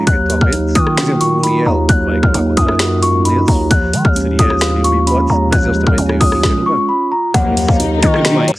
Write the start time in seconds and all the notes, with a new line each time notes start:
0.07 D#2 F#6, kick, closed hi-hat
0.30 A#3, closed hi-hat
0.41 D#2 F6, kick
0.52 D#4, closed hi-hat
0.75 D#3 F4 D#6, kick, closed hi-hat
0.87 cross-stick
0.97 F#4, finger snap, snare, closed hi-hat
1.21 F4 C#6, closed hi-hat
1.43 D#4 B5, closed hi-hat
1.66 D#2 A#3 A#5
1.89 D#2 F#3 F#6, kick, closed hi-hat
2.12 A#3
2.23 D#2 F6, kick
2.34 D#2 D#4, closed hi-hat
2.57 F#2 F4 D#6, kick, closed hi-hat
2.68 cross-stick
2.79 F#4, finger snap, snare, closed hi-hat
3.02 F4 C#6, closed hi-hat
3.25 D#4 B5, closed hi-hat
3.48 D#2 A#3 A#5, kick, open hi-hat
3.71 D#2 F3 F#6, kick, closed hi-hat
3.93 D#3 G#3, closed hi-hat
4.05 D#2 F6, kick
4.16 C#4, closed hi-hat
4.39 D#2 F4 D#6, kick, closed hi-hat
4.50 cross-stick
4.61 F5, finger snap, snare, closed hi-hat
4.84 F4 C#6, closed hi-hat
5.07 C#4 B5, closed hi-hat
5.30 D#2 G#3 A#5
5.52 D#2 F3 F#6, kick, closed hi-hat
5.75 G#3
5.86 D#2 F6, kick
5.98 D#2 C#4, closed hi-hat
6.09 cross-stick
6.20 D#2 F4 D#6, kick, open hi-hat
6.32 cross-stick
6.43 kick, snare
6.66 C#6
6.89 B5
7.12 A#5
7.34 D#2 F#2 D#3 F3 F#3 A#3 D#4 F#5, kick, closed hi-hat
7.57 A#3, closed hi-hat
7.68 D#2 F5, kick
7.80 D#4, closed hi-hat
8.03 D#3 F4 D#5, kick, closed hi-hat
8.14 cross-stick
8.25 F#4, finger snap, snare, closed hi-hat
8.48 C#5, closed hi-hat